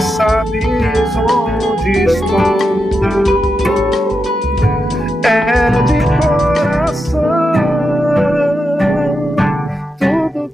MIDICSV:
0, 0, Header, 1, 6, 480
1, 0, Start_track
1, 0, Key_signature, 3, "minor"
1, 0, Tempo, 659341
1, 1410, Time_signature, 4, 2, 24, 8
1, 7046, End_track
2, 0, Start_track
2, 0, Title_t, "Clean electric guitar"
2, 0, Program_c, 0, 27
2, 0, Note_on_c, 0, 69, 80
2, 460, Note_off_c, 0, 69, 0
2, 468, Note_on_c, 0, 69, 84
2, 683, Note_off_c, 0, 69, 0
2, 704, Note_on_c, 0, 68, 87
2, 1176, Note_off_c, 0, 68, 0
2, 1185, Note_on_c, 0, 68, 72
2, 1424, Note_off_c, 0, 68, 0
2, 1429, Note_on_c, 0, 66, 72
2, 1478, Note_off_c, 0, 66, 0
2, 1619, Note_on_c, 0, 68, 59
2, 1658, Note_off_c, 0, 68, 0
2, 1669, Note_on_c, 0, 69, 74
2, 2386, Note_on_c, 0, 71, 84
2, 2401, Note_off_c, 0, 69, 0
2, 2623, Note_off_c, 0, 71, 0
2, 2626, Note_on_c, 0, 73, 93
2, 2990, Note_off_c, 0, 73, 0
2, 2990, Note_on_c, 0, 71, 93
2, 3100, Note_off_c, 0, 71, 0
2, 3103, Note_on_c, 0, 71, 80
2, 3821, Note_off_c, 0, 71, 0
2, 3824, Note_on_c, 0, 69, 74
2, 4192, Note_off_c, 0, 69, 0
2, 4194, Note_on_c, 0, 71, 73
2, 6669, Note_off_c, 0, 71, 0
2, 7046, End_track
3, 0, Start_track
3, 0, Title_t, "Tine electric piano"
3, 0, Program_c, 1, 4
3, 0, Control_c, 1, 64, 127
3, 0, Note_on_c, 1, 52, 55
3, 0, Note_on_c, 1, 57, 56
3, 0, Note_on_c, 1, 59, 53
3, 0, Note_on_c, 1, 61, 54
3, 0, Note_on_c, 1, 68, 70
3, 0, Note_on_c, 1, 80, 62
3, 601, Note_off_c, 1, 52, 0
3, 605, Note_off_c, 1, 57, 0
3, 607, Note_off_c, 1, 59, 0
3, 610, Note_off_c, 1, 61, 0
3, 613, Note_off_c, 1, 80, 0
3, 691, Note_on_c, 1, 52, 48
3, 697, Note_on_c, 1, 57, 52
3, 703, Note_on_c, 1, 59, 48
3, 710, Note_on_c, 1, 61, 53
3, 716, Note_off_c, 1, 68, 0
3, 716, Note_on_c, 1, 68, 53
3, 1343, Note_off_c, 1, 52, 0
3, 1346, Note_off_c, 1, 57, 0
3, 1349, Note_off_c, 1, 59, 0
3, 1353, Note_off_c, 1, 61, 0
3, 1356, Note_off_c, 1, 68, 0
3, 1412, Note_on_c, 1, 55, 64
3, 1416, Note_on_c, 1, 57, 58
3, 1419, Control_c, 1, 64, 0
3, 1424, Note_on_c, 1, 59, 59
3, 1430, Note_on_c, 1, 62, 54
3, 1436, Note_on_c, 1, 66, 68
3, 1537, Control_c, 1, 64, 127
3, 1628, Note_off_c, 1, 55, 0
3, 1631, Note_off_c, 1, 57, 0
3, 1634, Note_off_c, 1, 59, 0
3, 1638, Note_off_c, 1, 62, 0
3, 1641, Note_off_c, 1, 66, 0
3, 1652, Note_on_c, 1, 55, 58
3, 1657, Note_on_c, 1, 57, 57
3, 1663, Note_on_c, 1, 59, 52
3, 1670, Note_on_c, 1, 62, 51
3, 1677, Note_on_c, 1, 66, 72
3, 2521, Note_off_c, 1, 55, 0
3, 2524, Note_off_c, 1, 57, 0
3, 2527, Note_off_c, 1, 59, 0
3, 2530, Note_off_c, 1, 62, 0
3, 2534, Note_off_c, 1, 66, 0
3, 2611, Note_on_c, 1, 55, 53
3, 2618, Note_on_c, 1, 57, 48
3, 2622, Note_on_c, 1, 59, 49
3, 2629, Note_on_c, 1, 62, 49
3, 2634, Note_on_c, 1, 66, 45
3, 2672, Note_off_c, 1, 66, 0
3, 2682, Note_on_c, 1, 67, 61
3, 3263, Note_off_c, 1, 55, 0
3, 3267, Note_off_c, 1, 57, 0
3, 3269, Note_off_c, 1, 59, 0
3, 3272, Note_off_c, 1, 62, 0
3, 3299, Note_off_c, 1, 67, 0
3, 3330, Note_on_c, 1, 52, 62
3, 3337, Note_on_c, 1, 57, 61
3, 3339, Control_c, 1, 64, 0
3, 3342, Note_on_c, 1, 59, 57
3, 3348, Note_on_c, 1, 61, 55
3, 3354, Note_on_c, 1, 68, 66
3, 3478, Control_c, 1, 64, 127
3, 3547, Note_off_c, 1, 52, 0
3, 3551, Note_off_c, 1, 57, 0
3, 3554, Note_off_c, 1, 59, 0
3, 3557, Note_off_c, 1, 61, 0
3, 3560, Note_off_c, 1, 68, 0
3, 3570, Note_on_c, 1, 52, 68
3, 3576, Note_on_c, 1, 57, 59
3, 3581, Note_on_c, 1, 59, 55
3, 3586, Note_on_c, 1, 61, 59
3, 3594, Note_on_c, 1, 66, 50
3, 3632, Note_off_c, 1, 66, 0
3, 3640, Note_on_c, 1, 80, 65
3, 4440, Note_off_c, 1, 52, 0
3, 4443, Note_off_c, 1, 57, 0
3, 4446, Note_off_c, 1, 59, 0
3, 4448, Note_off_c, 1, 61, 0
3, 4475, Note_off_c, 1, 80, 0
3, 4529, Note_on_c, 1, 52, 57
3, 4534, Note_on_c, 1, 57, 51
3, 4542, Note_on_c, 1, 59, 54
3, 4548, Note_on_c, 1, 61, 46
3, 4553, Note_on_c, 1, 62, 48
3, 4592, Note_off_c, 1, 62, 0
3, 4601, Note_on_c, 1, 64, 61
3, 5182, Note_off_c, 1, 52, 0
3, 5185, Note_off_c, 1, 57, 0
3, 5189, Note_off_c, 1, 59, 0
3, 5192, Note_off_c, 1, 61, 0
3, 5218, Note_off_c, 1, 64, 0
3, 5251, Note_on_c, 1, 52, 69
3, 5257, Note_on_c, 1, 57, 65
3, 5263, Note_on_c, 1, 59, 68
3, 5269, Note_on_c, 1, 61, 67
3, 5275, Note_on_c, 1, 69, 87
3, 5468, Note_off_c, 1, 52, 0
3, 5471, Note_off_c, 1, 57, 0
3, 5474, Note_off_c, 1, 59, 0
3, 5477, Note_off_c, 1, 61, 0
3, 5480, Note_off_c, 1, 69, 0
3, 5489, Note_on_c, 1, 52, 74
3, 5495, Note_on_c, 1, 57, 69
3, 5501, Note_on_c, 1, 59, 74
3, 5508, Note_on_c, 1, 61, 70
3, 5513, Note_on_c, 1, 64, 88
3, 6360, Note_off_c, 1, 52, 0
3, 6363, Note_off_c, 1, 57, 0
3, 6366, Note_off_c, 1, 59, 0
3, 6370, Note_off_c, 1, 61, 0
3, 6372, Note_off_c, 1, 64, 0
3, 6449, Note_on_c, 1, 52, 64
3, 6455, Note_on_c, 1, 57, 55
3, 6461, Note_on_c, 1, 59, 60
3, 6467, Note_on_c, 1, 61, 56
3, 6473, Note_on_c, 1, 68, 72
3, 7046, Note_off_c, 1, 52, 0
3, 7046, Note_off_c, 1, 57, 0
3, 7046, Note_off_c, 1, 59, 0
3, 7046, Note_off_c, 1, 61, 0
3, 7046, Note_off_c, 1, 68, 0
3, 7046, End_track
4, 0, Start_track
4, 0, Title_t, "Fingered electric bass"
4, 0, Program_c, 2, 33
4, 208, Note_on_c, 2, 32, 74
4, 399, Note_off_c, 2, 32, 0
4, 459, Note_on_c, 2, 33, 77
4, 646, Note_off_c, 2, 33, 0
4, 830, Note_on_c, 2, 35, 74
4, 914, Note_off_c, 2, 35, 0
4, 1071, Note_on_c, 2, 33, 64
4, 1155, Note_off_c, 2, 33, 0
4, 1313, Note_on_c, 2, 35, 72
4, 1396, Note_off_c, 2, 35, 0
4, 1424, Note_on_c, 2, 28, 87
4, 1799, Note_off_c, 2, 28, 0
4, 2128, Note_on_c, 2, 30, 72
4, 2319, Note_off_c, 2, 30, 0
4, 2380, Note_on_c, 2, 31, 68
4, 2566, Note_off_c, 2, 31, 0
4, 2752, Note_on_c, 2, 33, 69
4, 2835, Note_off_c, 2, 33, 0
4, 2991, Note_on_c, 2, 31, 72
4, 3075, Note_off_c, 2, 31, 0
4, 3228, Note_on_c, 2, 37, 84
4, 3313, Note_off_c, 2, 37, 0
4, 3337, Note_on_c, 2, 30, 87
4, 3715, Note_off_c, 2, 30, 0
4, 4046, Note_on_c, 2, 32, 68
4, 4238, Note_off_c, 2, 32, 0
4, 4297, Note_on_c, 2, 33, 79
4, 4484, Note_off_c, 2, 33, 0
4, 4670, Note_on_c, 2, 35, 74
4, 4754, Note_off_c, 2, 35, 0
4, 4908, Note_on_c, 2, 33, 71
4, 4993, Note_off_c, 2, 33, 0
4, 5150, Note_on_c, 2, 37, 85
4, 5234, Note_off_c, 2, 37, 0
4, 7046, End_track
5, 0, Start_track
5, 0, Title_t, "Muted fingered electric bass strokes"
5, 111, Note_on_c, 9, 29, 34
5, 184, Note_off_c, 9, 29, 0
5, 2031, Note_on_c, 9, 29, 41
5, 2104, Note_off_c, 9, 29, 0
5, 3950, Note_on_c, 9, 29, 40
5, 4023, Note_off_c, 9, 29, 0
5, 7046, End_track
6, 0, Start_track
6, 0, Title_t, "Drums"
6, 202, Note_on_c, 9, 36, 69
6, 208, Note_on_c, 9, 42, 58
6, 275, Note_off_c, 9, 36, 0
6, 281, Note_off_c, 9, 42, 0
6, 338, Note_on_c, 9, 42, 38
6, 411, Note_off_c, 9, 42, 0
6, 445, Note_on_c, 9, 42, 60
6, 454, Note_on_c, 9, 36, 72
6, 518, Note_off_c, 9, 42, 0
6, 527, Note_off_c, 9, 36, 0
6, 580, Note_on_c, 9, 36, 80
6, 653, Note_off_c, 9, 36, 0
6, 690, Note_on_c, 9, 42, 65
6, 695, Note_on_c, 9, 36, 89
6, 763, Note_off_c, 9, 42, 0
6, 768, Note_off_c, 9, 36, 0
6, 816, Note_on_c, 9, 42, 39
6, 889, Note_off_c, 9, 42, 0
6, 931, Note_on_c, 9, 42, 52
6, 941, Note_on_c, 9, 37, 96
6, 1004, Note_off_c, 9, 42, 0
6, 1014, Note_off_c, 9, 37, 0
6, 1167, Note_on_c, 9, 42, 52
6, 1240, Note_off_c, 9, 42, 0
6, 1294, Note_on_c, 9, 42, 38
6, 1367, Note_off_c, 9, 42, 0
6, 1412, Note_on_c, 9, 42, 61
6, 1485, Note_off_c, 9, 42, 0
6, 1543, Note_on_c, 9, 42, 26
6, 1616, Note_off_c, 9, 42, 0
6, 1654, Note_on_c, 9, 42, 51
6, 1726, Note_off_c, 9, 42, 0
6, 1784, Note_on_c, 9, 42, 39
6, 1856, Note_off_c, 9, 42, 0
6, 1888, Note_on_c, 9, 42, 59
6, 1898, Note_on_c, 9, 37, 90
6, 1961, Note_off_c, 9, 42, 0
6, 1971, Note_off_c, 9, 37, 0
6, 2122, Note_on_c, 9, 36, 78
6, 2129, Note_on_c, 9, 42, 63
6, 2194, Note_off_c, 9, 36, 0
6, 2201, Note_off_c, 9, 42, 0
6, 2261, Note_on_c, 9, 42, 40
6, 2272, Note_on_c, 9, 37, 26
6, 2334, Note_off_c, 9, 42, 0
6, 2345, Note_off_c, 9, 37, 0
6, 2368, Note_on_c, 9, 42, 64
6, 2374, Note_on_c, 9, 36, 81
6, 2441, Note_off_c, 9, 42, 0
6, 2447, Note_off_c, 9, 36, 0
6, 2500, Note_on_c, 9, 42, 28
6, 2501, Note_on_c, 9, 36, 86
6, 2573, Note_off_c, 9, 42, 0
6, 2574, Note_off_c, 9, 36, 0
6, 2613, Note_on_c, 9, 42, 64
6, 2616, Note_on_c, 9, 36, 79
6, 2686, Note_off_c, 9, 42, 0
6, 2689, Note_off_c, 9, 36, 0
6, 2739, Note_on_c, 9, 42, 43
6, 2812, Note_off_c, 9, 42, 0
6, 2853, Note_on_c, 9, 42, 49
6, 2863, Note_on_c, 9, 37, 95
6, 2926, Note_off_c, 9, 42, 0
6, 2936, Note_off_c, 9, 37, 0
6, 2982, Note_on_c, 9, 42, 28
6, 3055, Note_off_c, 9, 42, 0
6, 3086, Note_on_c, 9, 42, 57
6, 3098, Note_on_c, 9, 37, 29
6, 3158, Note_off_c, 9, 42, 0
6, 3171, Note_off_c, 9, 37, 0
6, 3214, Note_on_c, 9, 42, 41
6, 3287, Note_off_c, 9, 42, 0
6, 3330, Note_on_c, 9, 42, 62
6, 3331, Note_on_c, 9, 36, 90
6, 3403, Note_off_c, 9, 42, 0
6, 3404, Note_off_c, 9, 36, 0
6, 3569, Note_on_c, 9, 42, 57
6, 3642, Note_off_c, 9, 42, 0
6, 3700, Note_on_c, 9, 42, 34
6, 3773, Note_off_c, 9, 42, 0
6, 3806, Note_on_c, 9, 42, 65
6, 3816, Note_on_c, 9, 37, 89
6, 3878, Note_off_c, 9, 42, 0
6, 3888, Note_off_c, 9, 37, 0
6, 4039, Note_on_c, 9, 36, 81
6, 4046, Note_on_c, 9, 42, 57
6, 4112, Note_off_c, 9, 36, 0
6, 4119, Note_off_c, 9, 42, 0
6, 4174, Note_on_c, 9, 42, 40
6, 4247, Note_off_c, 9, 42, 0
6, 4281, Note_on_c, 9, 42, 64
6, 4291, Note_on_c, 9, 36, 74
6, 4354, Note_off_c, 9, 42, 0
6, 4363, Note_off_c, 9, 36, 0
6, 4412, Note_on_c, 9, 42, 29
6, 4417, Note_on_c, 9, 36, 85
6, 4485, Note_off_c, 9, 42, 0
6, 4490, Note_off_c, 9, 36, 0
6, 4525, Note_on_c, 9, 42, 66
6, 4532, Note_on_c, 9, 36, 80
6, 4598, Note_off_c, 9, 42, 0
6, 4605, Note_off_c, 9, 36, 0
6, 4652, Note_on_c, 9, 42, 44
6, 4725, Note_off_c, 9, 42, 0
6, 4768, Note_on_c, 9, 42, 52
6, 4778, Note_on_c, 9, 37, 101
6, 4841, Note_off_c, 9, 42, 0
6, 4851, Note_off_c, 9, 37, 0
6, 4896, Note_on_c, 9, 42, 30
6, 4969, Note_off_c, 9, 42, 0
6, 5002, Note_on_c, 9, 42, 61
6, 5075, Note_off_c, 9, 42, 0
6, 5134, Note_on_c, 9, 42, 36
6, 5206, Note_off_c, 9, 42, 0
6, 7046, End_track
0, 0, End_of_file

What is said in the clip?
sabes onde estou é de coração tudo